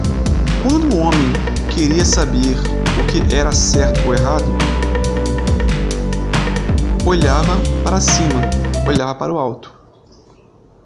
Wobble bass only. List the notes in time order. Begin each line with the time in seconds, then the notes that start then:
0.04 C2
0.26 G1
0.69 B1
1.56 B1
2.21 G1
2.87 F1
3.52 G1
3.74 G1
4.17 B1
5.04 B1
5.69 G1
6.35 G1
7.22 A1
7.65 C2
8.52 C2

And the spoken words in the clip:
quando o homem queria saber o que era certo ou errado, olhava para cima, olhava para o alto.